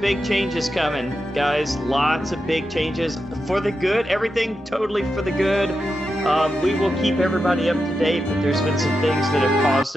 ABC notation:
X:1
M:3/4
L:1/16
Q:1/4=110
K:Cm
V:1 name="Violin"
g12- | g4 a4 g4- | g8- g2 z2 | c2 d2 e2 f2 g2 e2 |
d f c2 d8 | d2 e2 f2 g2 a2 f2 |]
V:2 name="Cello"
=B6 d2 B2 F2 | D2 E2 F2 G A F2 D2 | D4 E6 z2 | C2 D2 E2 F2 G2 E2 |
D F C2 D8 | D2 E2 F2 G2 A2 F2 |]
V:3 name="Grand piano"
[=B,,,=B,,]4 [G,DF]4 [G,DF]4 | [C,,C,G,CG]4 [F,,,F,,A,CF]4 [=B,,,=B,,G,DG]4 | [C,,C,]4 [G,CG]4 [G,CG]4 | C,,2 [G,EG]2 [G,EG]2 [G,EG]2 [G,EG]2 [G,EG]2 |
F,,2 [A,DF]2 [A,DF]2 [A,DF]2 [A,DF]2 [A,DF]2 | G,,2 [G,=B,F]2 [G,B,F]2 [G,B,F]2 [G,B,F]2 [G,B,F]2 |]
V:4 name="Viola" clef=bass
G,2 =B,6 G,4 | B,4 A,4 G,4 | G,4 G,2 A,2 B,2 C2 | G,12 |
F,4 A,2 C2 B,2 A,2 | G,4 D8 |]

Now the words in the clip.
big changes coming, guys. Lots of big changes for the good. Everything totally for the good. Um, we will keep everybody up to date, but there's been some things that have caused